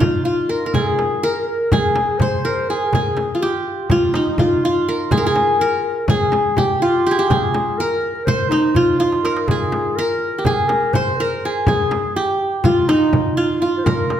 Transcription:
Already playing: D#4 C5
0.00 F4, darbuka dum, frame drum
0.25 F4, darbuka ka
0.49 A#4
0.66 A#4
0.73 G#4, frame drum, darbuka dum
0.99 darbuka tek, frame drum
1.23 A#4
1.47 A#4
1.72 G#4, frame drum, darbuka dum
1.96 darbuka tek, frame drum
2.19 C5, frame drum, darbuka dum
2.45 A#4
2.69 G#4
2.86 A#4
2.91 G#4, darbuka dum, frame drum
3.17 darbuka tek, frame drum
3.35 F4
3.40 G4
3.90 F4, frame drum, darbuka dum
4.13 D#4, darbuka tek, frame drum
4.19 F4
4.26 D#4
4.37 F4, frame drum, darbuka dum
4.65 F4
4.89 A#4
5.11 G#4, darbuka dum, frame drum
5.17 A#4
5.25 G#4
5.36 darbuka tek, frame drum
5.60 A#4
5.82 A#4
6.07 G#4, frame drum, darbuka dum
6.32 darbuka tek, frame drum
6.56 G4, frame drum, darbuka dum
6.74 G4
6.80 F4
7.06 G4
7.11 G#4
7.17 G4
7.28 G#4, darbuka dum, frame drum
7.54 darbuka tek, frame drum
7.78 A#4, darbuka ka
8.15 darbuka ka
8.26 C5, frame drum, darbuka dum
8.50 D#4, darbuka tek, frame drum
8.75 F4, frame drum, darbuka dum
8.98 F4, darbuka tek
9.12 darbuka ka
9.24 A#4, darbuka tek
9.37 darbuka ka
9.48 G#4, darbuka dum, frame drum
9.72 darbuka tek, frame drum
9.96 A#4
10.38 G4
10.45 G#4, darbuka dum, frame drum
10.68 A#4, darbuka tek, frame drum
10.93 C5, darbuka dum, frame drum
11.17 A#4
11.45 G#4
11.66 G#4, frame drum, darbuka dum
11.91 darbuka tek, frame drum
12.16 G4
12.40 G4
12.64 F4, frame drum, darbuka dum
12.88 D#4, darbuka tek, frame drum
13.13 frame drum, darbuka dum
13.36 F4
13.59 F4
13.77 C5
13.85 A#4, frame drum, darbuka dum
14.10 darbuka tek, frame drum

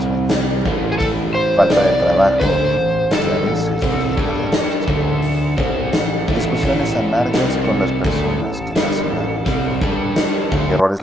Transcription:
Already playing: C2 C3 G3 C4
0.29 snare, open hi-hat
0.65 A1 A2 E3 A3, kick
0.92 G#4
0.98 A1 A2 E3 A3 A4, kick, open hi-hat
1.35 C5
1.70 C2 C3 G3 C4 D5, snare, open hi-hat
2.40 D2 D3 A3 D4 C5, kick, open hi-hat
2.76 A1 A2 E3
3.11 G1 G2 D3 G3 A4, snare, open hi-hat
3.46 A1 A2 E3
3.82 C2 C3 G3 C4, kick, open hi-hat
4.17 G2 G3 D4 G4, kick
4.52 snare, open hi-hat
4.87 D2 D3 A3 D4, kick
5.22 open hi-hat
5.57 C2 C3 G3 C4, kick
5.92 A1 A2 E3, snare, open hi-hat
6.28 A1 A2 E3 A3, kick
6.62 A1 A2 E3 A3, kick, open hi-hat
7.33 C2 C3 G3 C4, snare, open hi-hat
8.04 D2 D3 A3 D4, kick, open hi-hat
8.38 A1 A2 E3
8.74 G1 G2 D3 G3, snare, open hi-hat
9.10 A1 A2 E3
9.45 C2 C3 G3 C4, kick, open hi-hat
9.81 G2 G3 D4 G4, kick
10.16 snare, open hi-hat
10.51 D2 D3 A3 D4, kick

